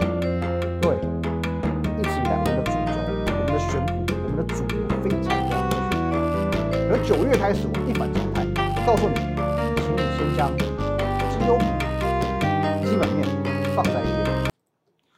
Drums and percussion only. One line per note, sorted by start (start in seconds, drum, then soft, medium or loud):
0.01 high bongo medium
0.01 low bongo medium
0.01 high conga medium
0.01 high timbale medium
0.01 low timbale medium
0.01 claves medium
0.22 high conga soft
0.22 high timbale medium
0.42 high bongo medium
0.42 high conga soft
0.62 high bongo soft
0.62 high conga soft
0.62 high timbale medium
0.83 high bongo soft
0.83 high conga medium
0.83 high timbale medium
0.83 low timbale medium
0.83 claves medium
1.04 high bongo soft
1.04 high conga soft
1.23 high bongo medium
1.23 high conga soft
1.23 high timbale medium
1.44 high conga soft
1.44 high timbale medium
1.44 claves medium
1.63 high bongo medium
1.63 low bongo medium
1.63 high conga soft
1.63 low timbale medium
1.84 high bongo soft
1.84 high conga medium
1.84 high timbale medium
2.04 high bongo medium
2.04 high conga soft
2.04 high timbale medium
2.04 claves medium
2.25 high conga soft
2.25 high timbale medium
2.46 high bongo medium
2.46 high conga medium
2.46 low timbale medium
2.66 high conga soft
2.66 high timbale loud
2.66 claves medium
2.86 high bongo medium
2.86 high conga soft
3.06 high conga soft
3.27 high bongo medium
3.27 low bongo medium
3.27 high conga medium
3.27 high timbale medium
3.27 low timbale medium
3.27 claves medium
3.48 high conga soft
3.48 high timbale medium
3.68 high bongo medium
3.68 high conga soft
3.88 high bongo soft
3.88 high conga soft
3.88 high timbale medium
4.08 high bongo medium
4.08 high conga medium
4.08 high timbale medium
4.08 low timbale medium
4.08 claves medium
4.29 high bongo soft
4.29 high conga soft
4.49 high bongo medium
4.49 high conga soft
4.49 high timbale medium
4.69 high conga soft
4.69 high timbale medium
4.69 claves medium
4.90 high bongo medium
4.90 low bongo medium
4.90 high conga soft
4.90 low timbale medium
5.10 high bongo soft
5.10 high conga medium
5.10 high timbale medium
5.30 high bongo medium
5.30 high timbale medium
5.30 long guiro medium
5.30 claves medium
5.51 high conga soft
5.51 high timbale medium
5.71 high bongo medium
5.71 high conga medium
5.71 low timbale medium
5.71 short guiro medium
5.91 high conga soft
5.91 high timbale loud
5.91 short guiro medium
5.91 claves medium
6.12 high bongo medium
6.12 high conga soft
6.12 long guiro medium
6.33 high conga soft
6.52 high bongo medium
6.52 low bongo medium
6.52 high conga medium
6.52 high timbale medium
6.52 low timbale medium
6.52 short guiro medium
6.52 claves medium
6.73 high conga soft
6.73 high timbale medium
6.73 short guiro medium
6.93 high bongo medium
6.93 high conga soft
6.93 long guiro medium
7.13 high bongo soft
7.13 high conga soft
7.13 high timbale medium
7.33 high bongo medium
7.33 high conga medium
7.33 high timbale medium
7.33 low timbale medium
7.33 short guiro medium
7.33 claves medium
7.55 high bongo soft
7.55 high conga soft
7.55 short guiro medium
7.74 high bongo medium
7.74 high conga soft
7.74 high timbale medium
7.74 long guiro medium
7.95 high conga soft
7.95 high timbale medium
7.95 claves medium
8.15 high bongo medium
8.15 low bongo medium
8.15 high conga soft
8.15 low timbale medium
8.15 short guiro medium
8.35 high bongo soft
8.35 high conga medium
8.35 high timbale medium
8.35 short guiro medium
8.56 high bongo medium
8.56 high conga soft
8.56 high timbale medium
8.56 long guiro medium
8.56 claves medium
8.76 high conga soft
8.76 high timbale medium
8.97 high bongo medium
8.97 high conga medium
8.97 low timbale medium
8.97 short guiro medium
9.16 high conga soft
9.16 high timbale medium
9.16 short guiro medium
9.16 claves medium
9.37 high bongo medium
9.37 high conga soft
9.37 long guiro medium
9.58 high conga soft
9.77 high bongo medium
9.77 low bongo medium
9.77 high conga medium
9.77 high timbale medium
9.77 low timbale medium
9.77 short guiro medium
9.77 claves medium
9.98 high conga soft
9.98 high timbale medium
9.98 short guiro medium
10.19 high bongo medium
10.19 high conga soft
10.19 long guiro medium
10.39 high bongo soft
10.39 high conga soft
10.39 high timbale medium
10.58 high bongo medium
10.58 high conga medium
10.58 high timbale medium
10.58 low timbale medium
10.58 short guiro medium
10.58 claves medium
10.80 high bongo soft
10.80 high conga soft
10.80 short guiro medium
10.99 high bongo medium
10.99 high conga soft
10.99 high timbale medium
10.99 long guiro medium
11.19 high bongo medium
11.19 high conga soft
11.19 high timbale medium
11.19 claves medium
11.34 high bongo medium
11.40 high conga soft
11.40 low timbale medium
11.40 short guiro medium
11.60 low bongo medium
11.60 high conga medium
11.60 high timbale medium
11.60 short guiro medium
11.80 high bongo medium
11.80 high conga soft
11.80 high timbale medium
11.80 long guiro medium
11.80 claves medium
12.01 high conga soft
12.01 high timbale medium
12.21 high bongo medium
12.21 high conga medium
12.21 low timbale medium
12.21 short guiro medium
12.41 high conga soft
12.41 low conga medium
12.41 high timbale medium
12.41 short guiro medium
12.41 claves medium
12.63 high bongo medium
12.63 high conga soft
12.63 long guiro medium
12.83 high conga soft
13.03 high bongo medium
13.03 low bongo medium
13.03 high conga medium
13.03 high timbale medium
13.03 low timbale medium
13.03 short guiro medium
13.03 claves medium
13.23 high conga soft
13.23 high timbale medium
13.23 short guiro medium
13.45 high bongo medium
13.45 high conga soft
13.45 long guiro medium
13.65 high bongo soft
13.65 high conga soft
13.65 high timbale medium
13.84 high bongo medium
13.84 high conga medium
13.84 high timbale loud
13.84 low timbale medium
13.84 short guiro medium
13.84 claves medium
14.05 high bongo soft
14.05 high conga soft
14.05 short guiro medium
14.25 high bongo medium
14.25 high conga soft
14.25 high timbale medium
14.25 long guiro medium
14.45 high conga soft
14.45 high timbale medium
14.45 claves medium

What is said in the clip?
各位，一直以来我们的主轴、我们的选股、我们的主流非常非常明确。可九月开始，我一反常态，我告诉你，请你先将绩优股基本面。放在一边，